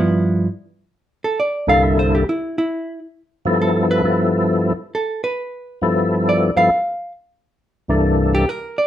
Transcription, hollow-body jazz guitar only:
X:1
M:4/4
L:1/8
Q:"Swing" 1/4=135
K:C
V:1 name="Hollow-body jazz guitar"
[G,,F,B,E]2 z3 A d f | (3e c G E E2 z3 | A B3 z2 A B- | B2 z2 d f3 |
z4 z G _B d |]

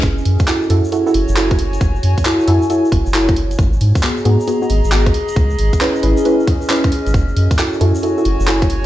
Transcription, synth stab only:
X:1
M:4/4
L:1/16
Q:"Swing 16ths" 1/4=135
K:C#m
V:1 name="Synth stab"
z4 [EFA] z [EFA] z [EFA] [EFA] z2 [EFA] z3 | z4 [EFA]2 [EFA] z [EFA] z3 [EFA] z3 | z4 [B,FG] z [B,FG] z [B,FG] [B,FG] z2 [B,FG] z3 | z4 [CEB]2 [CEB] z [CEB] z3 [CEB] z3 |
z4 [EFA] z [EFA] z [EFA] [EFA] z2 [EFA] z3 |]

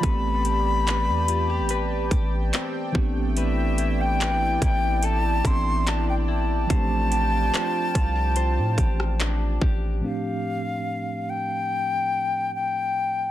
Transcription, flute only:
X:1
M:4/4
L:1/16
Q:1/4=72
K:Flyd
V:1 name="Flute"
b8- b3 z4 z | e3 g3 g2 a2 c'2 a g a2- | a12- a2 z2 | f6 g6 g4 |]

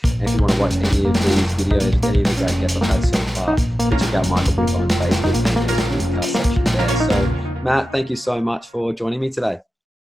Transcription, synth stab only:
X:1
M:4/4
L:1/16
Q:"Swing 16ths" 1/4=136
K:Bbm
V:1 name="Synth stab"
z16 | z16 | z3 [B,DFB] z12 | z3 [B,DFB] z8 z [B,DFB] [B,DFd] z |
[B,DFB]2 z12 z2 |]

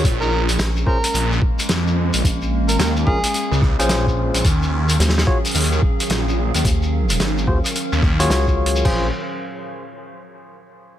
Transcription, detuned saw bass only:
X:1
M:4/4
L:1/16
Q:"Swing 16ths" 1/4=109
K:Bbm
V:1 name="Detuned saw bass" clef=bass
B,,,4 z4 B,,,2 z2 F,,3 B,,, | z4 E,,2 z3 D,,2 B,,,4 B,,, | E,,4 z4 E,,2 z2 B,,,3 E,, | z4 A,,,2 z3 E,,3 z4 |
B,,,2 z12 z2 |]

